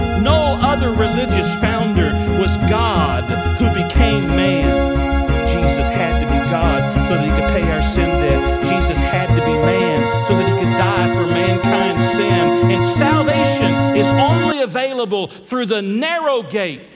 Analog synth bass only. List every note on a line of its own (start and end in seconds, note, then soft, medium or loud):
0.12 0.22 F2 soft
0.28 0.39 F2 medium
0.45 0.55 F2 soft
0.62 0.72 F3 soft
0.79 0.89 F2 medium
0.95 1.05 F2 medium
1.12 1.22 F3 soft
1.29 1.39 F2 medium
1.46 1.56 F3 soft
1.63 1.73 F2 medium
1.79 1.89 F3 medium
1.96 2.06 F2 medium
2.12 2.22 F2 soft
2.29 2.39 F2 medium
2.45 2.55 F2 medium
2.62 2.72 F2 medium
2.79 2.89 F2 soft
2.96 3.06 F2 medium
3.12 3.22 F2 soft
3.29 3.39 F3 soft
3.45 3.55 F2 medium
3.62 3.72 F2 soft
3.78 3.88 F3 soft
3.95 4.05 C#2 medium
4.12 4.22 C#3 soft
4.29 4.39 C#2 soft
4.46 4.56 C#3 soft
4.62 4.72 C#2 medium
4.78 4.88 C#2 soft
4.95 5.05 C#2 soft
5.12 5.22 C#2 medium
5.28 5.38 C#2 medium
5.45 5.55 C#2 medium
5.62 5.72 C#2 medium
5.79 5.89 C#2 soft
5.95 6.05 C#3 soft
6.12 6.22 C#2 medium
6.29 6.39 C#2 soft
6.46 6.56 C#3 soft
6.62 6.72 C#2 medium
6.79 6.89 C#3 medium
6.96 7.05 C#2 medium
7.12 7.22 C#3 medium
7.29 7.39 C#2 medium
7.46 7.56 C#2 soft
7.63 7.73 C#2 medium
7.79 7.89 C#2 medium
7.95 8.05 C#2 medium
8.13 8.23 C#2 medium
8.29 8.39 C#2 medium
8.46 8.56 C#2 soft
8.63 8.73 C#3 soft
8.80 8.89 C#2 medium
8.96 9.06 C#2 medium
9.13 9.23 C#3 soft
9.30 9.39 A#2 medium
9.46 9.56 A#3 medium
9.63 9.73 A#2 medium
9.80 9.90 A#3 medium
9.97 10.07 A#2 medium
10.14 10.23 A#2 medium
10.30 10.40 A#2 medium
10.47 10.57 A#2 medium
10.64 10.73 A#2 medium
10.81 10.90 A#2 soft
10.97 11.06 A#2 medium
11.14 11.23 A#2 medium
11.30 11.40 A#3 soft
11.47 11.57 A#2 medium
11.63 11.73 A#2 soft
11.80 11.90 A#3 medium
11.97 12.06 A#2 medium
12.13 12.23 A#3 soft
12.30 12.39 A#2 medium
12.46 12.56 A#3 medium
12.63 12.72 A#2 medium
12.79 12.89 A#2 soft
12.96 13.06 A#2 medium
13.12 13.22 A#2 medium
13.28 13.38 A#2 medium
13.44 13.54 A#2 soft
13.61 13.72 A#2 medium
13.79 13.89 A#2 soft
13.96 14.06 A#3 medium
14.11 14.22 A#2 medium
14.28 14.38 A#2 medium
14.45 14.52 A#3 soft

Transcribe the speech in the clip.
No other religious founder was God who became man. Jesus had to be God so that he could pay our sin debt. Jesus had to be man so that he could die for mankind's sin. And salvation is only available through the narrow gate.